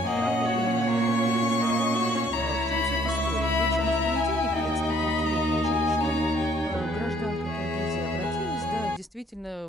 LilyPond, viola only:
\new Staff \with { instrumentName = "Viola" } { \time 3/4 \key ges \major \tempo 4 = 81 ees''8 des''4. ees''8 des''8 | \key e \lydian cis''4 e''2 | dis''2 cis''4 | b'8 gis'8 cis''4 b'8 cis''8 | }